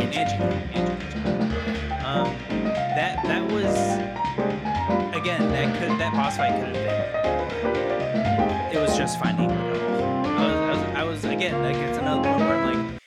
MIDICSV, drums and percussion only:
0, 0, Header, 1, 2, 480
1, 0, Start_track
1, 0, Tempo, 249584
1, 965, Time_signature, 4, 2, 24, 8
1, 24973, End_track
2, 0, Start_track
2, 0, Title_t, "Drums"
2, 8, Note_on_c, 9, 51, 83
2, 201, Note_off_c, 9, 51, 0
2, 296, Note_on_c, 9, 51, 52
2, 489, Note_off_c, 9, 51, 0
2, 501, Note_on_c, 9, 44, 68
2, 501, Note_on_c, 9, 51, 85
2, 693, Note_off_c, 9, 44, 0
2, 693, Note_off_c, 9, 51, 0
2, 780, Note_on_c, 9, 51, 50
2, 972, Note_off_c, 9, 51, 0
2, 977, Note_on_c, 9, 51, 73
2, 1169, Note_off_c, 9, 51, 0
2, 1243, Note_on_c, 9, 36, 67
2, 1435, Note_off_c, 9, 36, 0
2, 1453, Note_on_c, 9, 44, 72
2, 1453, Note_on_c, 9, 51, 88
2, 1645, Note_off_c, 9, 44, 0
2, 1645, Note_off_c, 9, 51, 0
2, 1726, Note_on_c, 9, 51, 52
2, 1918, Note_off_c, 9, 51, 0
2, 1925, Note_on_c, 9, 51, 75
2, 2117, Note_off_c, 9, 51, 0
2, 2207, Note_on_c, 9, 38, 43
2, 2399, Note_off_c, 9, 38, 0
2, 2404, Note_on_c, 9, 38, 56
2, 2408, Note_on_c, 9, 44, 59
2, 2596, Note_off_c, 9, 38, 0
2, 2600, Note_off_c, 9, 44, 0
2, 2687, Note_on_c, 9, 38, 73
2, 2879, Note_off_c, 9, 38, 0
2, 2883, Note_on_c, 9, 49, 84
2, 2886, Note_on_c, 9, 36, 81
2, 3052, Note_on_c, 9, 38, 32
2, 3075, Note_off_c, 9, 49, 0
2, 3078, Note_off_c, 9, 36, 0
2, 3203, Note_off_c, 9, 38, 0
2, 3203, Note_on_c, 9, 38, 47
2, 3359, Note_on_c, 9, 44, 77
2, 3359, Note_on_c, 9, 51, 75
2, 3395, Note_off_c, 9, 38, 0
2, 3551, Note_off_c, 9, 44, 0
2, 3551, Note_off_c, 9, 51, 0
2, 3645, Note_on_c, 9, 51, 47
2, 3837, Note_off_c, 9, 51, 0
2, 3846, Note_on_c, 9, 51, 63
2, 4038, Note_off_c, 9, 51, 0
2, 4325, Note_on_c, 9, 44, 75
2, 4325, Note_on_c, 9, 51, 78
2, 4517, Note_off_c, 9, 44, 0
2, 4517, Note_off_c, 9, 51, 0
2, 4606, Note_on_c, 9, 51, 49
2, 4798, Note_off_c, 9, 51, 0
2, 4807, Note_on_c, 9, 51, 76
2, 4999, Note_off_c, 9, 51, 0
2, 5089, Note_on_c, 9, 38, 42
2, 5281, Note_off_c, 9, 38, 0
2, 5283, Note_on_c, 9, 44, 67
2, 5283, Note_on_c, 9, 51, 83
2, 5476, Note_off_c, 9, 44, 0
2, 5476, Note_off_c, 9, 51, 0
2, 5562, Note_on_c, 9, 51, 46
2, 5754, Note_off_c, 9, 51, 0
2, 5759, Note_on_c, 9, 51, 75
2, 5951, Note_off_c, 9, 51, 0
2, 6036, Note_on_c, 9, 36, 64
2, 6229, Note_off_c, 9, 36, 0
2, 6239, Note_on_c, 9, 44, 69
2, 6239, Note_on_c, 9, 51, 74
2, 6432, Note_off_c, 9, 44, 0
2, 6432, Note_off_c, 9, 51, 0
2, 6710, Note_on_c, 9, 38, 44
2, 6714, Note_on_c, 9, 51, 74
2, 6902, Note_off_c, 9, 38, 0
2, 6906, Note_off_c, 9, 51, 0
2, 6995, Note_on_c, 9, 36, 53
2, 6997, Note_on_c, 9, 51, 53
2, 7188, Note_off_c, 9, 36, 0
2, 7189, Note_off_c, 9, 51, 0
2, 7212, Note_on_c, 9, 44, 59
2, 7212, Note_on_c, 9, 51, 84
2, 7405, Note_off_c, 9, 44, 0
2, 7405, Note_off_c, 9, 51, 0
2, 7491, Note_on_c, 9, 38, 40
2, 7495, Note_on_c, 9, 51, 48
2, 7684, Note_off_c, 9, 38, 0
2, 7684, Note_off_c, 9, 51, 0
2, 7684, Note_on_c, 9, 51, 73
2, 7876, Note_off_c, 9, 51, 0
2, 8163, Note_on_c, 9, 44, 64
2, 8163, Note_on_c, 9, 51, 73
2, 8356, Note_off_c, 9, 44, 0
2, 8356, Note_off_c, 9, 51, 0
2, 8449, Note_on_c, 9, 51, 56
2, 8641, Note_off_c, 9, 51, 0
2, 8654, Note_on_c, 9, 51, 77
2, 8847, Note_off_c, 9, 51, 0
2, 8930, Note_on_c, 9, 38, 41
2, 9122, Note_off_c, 9, 38, 0
2, 9126, Note_on_c, 9, 44, 58
2, 9126, Note_on_c, 9, 51, 80
2, 9318, Note_off_c, 9, 44, 0
2, 9318, Note_off_c, 9, 51, 0
2, 9406, Note_on_c, 9, 38, 51
2, 9598, Note_off_c, 9, 38, 0
2, 9610, Note_on_c, 9, 51, 67
2, 9803, Note_off_c, 9, 51, 0
2, 9896, Note_on_c, 9, 51, 49
2, 10088, Note_off_c, 9, 51, 0
2, 10091, Note_on_c, 9, 44, 71
2, 10283, Note_off_c, 9, 44, 0
2, 10368, Note_on_c, 9, 38, 71
2, 10560, Note_off_c, 9, 38, 0
2, 10560, Note_on_c, 9, 36, 84
2, 10563, Note_on_c, 9, 49, 88
2, 10753, Note_off_c, 9, 36, 0
2, 10755, Note_off_c, 9, 49, 0
2, 10839, Note_on_c, 9, 38, 62
2, 11031, Note_off_c, 9, 38, 0
2, 11039, Note_on_c, 9, 44, 67
2, 11039, Note_on_c, 9, 51, 83
2, 11231, Note_off_c, 9, 44, 0
2, 11231, Note_off_c, 9, 51, 0
2, 11309, Note_on_c, 9, 38, 63
2, 11313, Note_on_c, 9, 51, 43
2, 11502, Note_off_c, 9, 38, 0
2, 11506, Note_off_c, 9, 51, 0
2, 11517, Note_on_c, 9, 51, 72
2, 11709, Note_off_c, 9, 51, 0
2, 11786, Note_on_c, 9, 38, 65
2, 11978, Note_off_c, 9, 38, 0
2, 11995, Note_on_c, 9, 44, 72
2, 11995, Note_on_c, 9, 51, 90
2, 12187, Note_off_c, 9, 44, 0
2, 12187, Note_off_c, 9, 51, 0
2, 12289, Note_on_c, 9, 51, 59
2, 12481, Note_off_c, 9, 51, 0
2, 12484, Note_on_c, 9, 51, 71
2, 12677, Note_off_c, 9, 51, 0
2, 12964, Note_on_c, 9, 44, 78
2, 12964, Note_on_c, 9, 51, 85
2, 13156, Note_off_c, 9, 44, 0
2, 13156, Note_off_c, 9, 51, 0
2, 13254, Note_on_c, 9, 51, 78
2, 13446, Note_off_c, 9, 51, 0
2, 13921, Note_on_c, 9, 44, 65
2, 13921, Note_on_c, 9, 51, 91
2, 14113, Note_off_c, 9, 44, 0
2, 14113, Note_off_c, 9, 51, 0
2, 14204, Note_on_c, 9, 51, 59
2, 14396, Note_off_c, 9, 51, 0
2, 14414, Note_on_c, 9, 51, 82
2, 14607, Note_off_c, 9, 51, 0
2, 14894, Note_on_c, 9, 44, 65
2, 14894, Note_on_c, 9, 51, 91
2, 15086, Note_off_c, 9, 44, 0
2, 15086, Note_off_c, 9, 51, 0
2, 15178, Note_on_c, 9, 51, 52
2, 15370, Note_off_c, 9, 51, 0
2, 15382, Note_on_c, 9, 51, 75
2, 15574, Note_off_c, 9, 51, 0
2, 15654, Note_on_c, 9, 38, 63
2, 15846, Note_off_c, 9, 38, 0
2, 15854, Note_on_c, 9, 38, 41
2, 15858, Note_on_c, 9, 44, 71
2, 15858, Note_on_c, 9, 51, 87
2, 16046, Note_off_c, 9, 38, 0
2, 16050, Note_off_c, 9, 44, 0
2, 16050, Note_off_c, 9, 51, 0
2, 16125, Note_on_c, 9, 36, 67
2, 16132, Note_on_c, 9, 51, 56
2, 16317, Note_off_c, 9, 36, 0
2, 16325, Note_off_c, 9, 51, 0
2, 16330, Note_on_c, 9, 51, 85
2, 16522, Note_off_c, 9, 51, 0
2, 16812, Note_on_c, 9, 44, 83
2, 16812, Note_on_c, 9, 51, 89
2, 17004, Note_off_c, 9, 44, 0
2, 17004, Note_off_c, 9, 51, 0
2, 17081, Note_on_c, 9, 36, 52
2, 17092, Note_on_c, 9, 51, 50
2, 17274, Note_off_c, 9, 36, 0
2, 17284, Note_off_c, 9, 51, 0
2, 17295, Note_on_c, 9, 47, 62
2, 17488, Note_off_c, 9, 47, 0
2, 17773, Note_on_c, 9, 47, 104
2, 17777, Note_on_c, 9, 44, 72
2, 17965, Note_off_c, 9, 47, 0
2, 17969, Note_off_c, 9, 44, 0
2, 18048, Note_on_c, 9, 47, 90
2, 18241, Note_off_c, 9, 47, 0
2, 18245, Note_on_c, 9, 36, 69
2, 18250, Note_on_c, 9, 49, 79
2, 18438, Note_off_c, 9, 36, 0
2, 18442, Note_off_c, 9, 49, 0
2, 18736, Note_on_c, 9, 44, 57
2, 18736, Note_on_c, 9, 51, 71
2, 18928, Note_off_c, 9, 44, 0
2, 18928, Note_off_c, 9, 51, 0
2, 19002, Note_on_c, 9, 51, 40
2, 19194, Note_off_c, 9, 51, 0
2, 19206, Note_on_c, 9, 51, 61
2, 19399, Note_off_c, 9, 51, 0
2, 19690, Note_on_c, 9, 44, 59
2, 19690, Note_on_c, 9, 51, 73
2, 19882, Note_off_c, 9, 44, 0
2, 19882, Note_off_c, 9, 51, 0
2, 19959, Note_on_c, 9, 38, 80
2, 19963, Note_on_c, 9, 51, 65
2, 20151, Note_off_c, 9, 38, 0
2, 20155, Note_off_c, 9, 51, 0
2, 20656, Note_on_c, 9, 44, 68
2, 20656, Note_on_c, 9, 51, 74
2, 20848, Note_off_c, 9, 44, 0
2, 20848, Note_off_c, 9, 51, 0
2, 20930, Note_on_c, 9, 51, 40
2, 21122, Note_off_c, 9, 51, 0
2, 21130, Note_on_c, 9, 51, 68
2, 21322, Note_off_c, 9, 51, 0
2, 21605, Note_on_c, 9, 44, 59
2, 21605, Note_on_c, 9, 51, 65
2, 21797, Note_off_c, 9, 44, 0
2, 21797, Note_off_c, 9, 51, 0
2, 21889, Note_on_c, 9, 51, 46
2, 22081, Note_off_c, 9, 51, 0
2, 22083, Note_on_c, 9, 51, 57
2, 22275, Note_off_c, 9, 51, 0
2, 22565, Note_on_c, 9, 44, 67
2, 22565, Note_on_c, 9, 51, 79
2, 22757, Note_off_c, 9, 44, 0
2, 22757, Note_off_c, 9, 51, 0
2, 22833, Note_on_c, 9, 51, 55
2, 22839, Note_on_c, 9, 36, 47
2, 23025, Note_off_c, 9, 51, 0
2, 23032, Note_off_c, 9, 36, 0
2, 23528, Note_on_c, 9, 44, 59
2, 23528, Note_on_c, 9, 51, 70
2, 23720, Note_off_c, 9, 44, 0
2, 23720, Note_off_c, 9, 51, 0
2, 23802, Note_on_c, 9, 38, 84
2, 23806, Note_on_c, 9, 51, 62
2, 23994, Note_off_c, 9, 38, 0
2, 23998, Note_off_c, 9, 51, 0
2, 24278, Note_on_c, 9, 51, 42
2, 24281, Note_on_c, 9, 36, 51
2, 24471, Note_off_c, 9, 51, 0
2, 24473, Note_off_c, 9, 36, 0
2, 24484, Note_on_c, 9, 38, 38
2, 24488, Note_on_c, 9, 44, 56
2, 24488, Note_on_c, 9, 51, 75
2, 24676, Note_off_c, 9, 38, 0
2, 24680, Note_off_c, 9, 44, 0
2, 24680, Note_off_c, 9, 51, 0
2, 24768, Note_on_c, 9, 36, 49
2, 24780, Note_on_c, 9, 51, 43
2, 24960, Note_off_c, 9, 36, 0
2, 24972, Note_off_c, 9, 51, 0
2, 24973, End_track
0, 0, End_of_file